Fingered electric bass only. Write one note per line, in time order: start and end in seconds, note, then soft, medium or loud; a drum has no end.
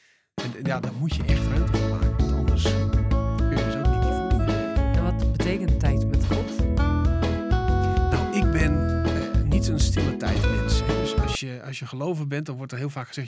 1.29 1.58 A1 loud
1.65 1.94 G#1 medium
2.02 2.17 A1 medium
2.20 2.42 C#2 medium
2.48 2.62 E2 medium
2.66 2.87 G1 medium
2.93 3.08 G#1 medium
3.11 3.68 A1 medium
3.85 3.92 B1 medium
3.94 4.01 A1 medium
4.17 muted fingered electric bass stroke soft
4.31 4.56 G#1 medium
4.76 4.84 F#1 medium
4.86 4.93 G#1 medium
4.94 5.51 A1 loud
5.68 5.75 B1 medium
5.77 5.84 A1 medium
5.85 6.07 G#1 medium
6.14 6.39 F#1 medium
6.59 6.66 E1 medium
6.69 6.76 D#1 medium
6.77 7.34 E1 loud
7.51 7.58 A1 medium
7.60 7.67 G#1 medium
7.69 7.91 F#1 medium
7.97 8.22 E1 medium
8.42 8.49 G#1 medium
8.51 8.59 D#1 medium
8.60 9.17 E1 loud
9.34 9.41 A1 medium
9.43 9.72 G#1 medium
9.80 10.05 F#1 medium
10.26 10.33 E1 medium
10.35 10.42 G#1 medium
11.18 11.25 C#2 medium
11.27 11.34 B1 medium